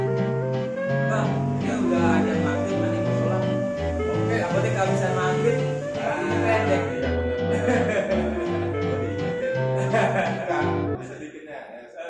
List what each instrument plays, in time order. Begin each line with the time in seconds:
Already playing: bass clarinet C3
0.07 clarinet A#4
0.16 steel-string acoustic guitar C3 G3 A#3 E4 G4
0.42 clarinet C5
0.53 steel-string acoustic guitar C3 G3 A#3 E4 G4
0.77 clarinet C#5
0.88 bass clarinet C#3, steel-string acoustic guitar C#3 E3 G3 A#3 C#4 E4 G4
1.24 steel-string acoustic guitar C#3 E3 G3 A#3 C#4 E4 G4
1.61 steel-string acoustic guitar C#3 E3 G3 A#3 C#4 E4 G4
1.83 clarinet F4
1.96 bass clarinet G2, steel-string acoustic guitar D3 F3 B3 D4 G4
2.22 clarinet A4
2.33 bass clarinet G2, steel-string acoustic guitar D3 F3 B3 D4 G4, clarinet B4
2.55 clarinet D5
2.69 bass clarinet A2, steel-string acoustic guitar D3 F3 B3 D4 G4
3.05 bass clarinet B2, steel-string acoustic guitar B2 F3 A3 D4 A4 B4
3.41 steel-string acoustic guitar B2 F3 A3 D4 A4 B4
3.77 bass clarinet E2, steel-string acoustic guitar E3 B3 D4 G#4 B4
3.99 clarinet A4
4.13 bass clarinet A2, steel-string acoustic guitar E3 G3 C4 E4 A4
4.38 clarinet C5
4.48 bass clarinet B2, steel-string acoustic guitar E3 G3 C4 E4 A4
4.74 clarinet D5
4.84 bass clarinet C3, steel-string acoustic guitar E3 G3 C4 E4 A4
5.09 clarinet A4
5.20 bass clarinet D3, steel-string acoustic guitar D3 A3 C4 F#4 A4
5.46 clarinet C5
5.58 steel-string acoustic guitar D3 A3 C4 F#4 A4
5.81 clarinet D5
5.94 steel-string acoustic guitar D3 A3 C4 F#4 A4
6.17 clarinet F4
6.29 bass clarinet G2, steel-string acoustic guitar D3 F3 B3 D4 G4
6.54 clarinet A4
6.66 steel-string acoustic guitar D3 F3 B3 D4 G4
6.88 clarinet B4
7.01 bass clarinet E2, steel-string acoustic guitar E3 B3 D4 G#4 B4
7.37 bass clarinet G2, steel-string acoustic guitar D3 F3 B3 D4 G4
7.75 steel-string acoustic guitar D3 F3 B3 D4 G4
8.09 bass clarinet D2, steel-string acoustic guitar D3 A3 C4 F#4 A4
8.35 clarinet F4
8.45 bass clarinet G2, steel-string acoustic guitar D3 F3 B3 D4 G4
8.73 clarinet A4
8.82 steel-string acoustic guitar D3 F3 B3 D4 G4
9.05 clarinet A#4 B4
9.18 steel-string acoustic guitar D3 F3 B3 D4 G4
9.42 clarinet C5
9.53 bass clarinet C3, steel-string acoustic guitar C3 G3 A#3 E4 G4
9.90 steel-string acoustic guitar C3 G3 A#3 E4 G4
10.26 steel-string acoustic guitar C3 G3 A#3 E4 G4
10.49 clarinet F4
10.61 bass clarinet G2, steel-string acoustic guitar D3 F3 B3 D4 G4
10.87 clarinet A4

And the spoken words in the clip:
Bang, ini udah ajan maghrib, mana mau sholat nih bang? Oke, Takutnya kehabisan maghrib, waktunya pendek nih. Iya benar benar. Gue diingetin. Enggak, gue sedikitnya ya,